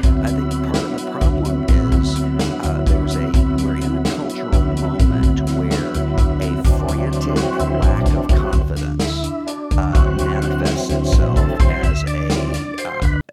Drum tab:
HH |xxxxxxx|xxxxxxx|xxxxxxx|xxxxxxx|
SD |---o-o-|---o---|---o---|--oo---|
BD |o----o-|oo---o-|o----o-|oo---o-|

HH |xxxxxxx|xxxxxxx|xxxxxxx|xxxxxxx|
SD |---o--o|--oo---|---oo--|---oo--|
BD |o----oo|oo----o|o----oo|oo----o|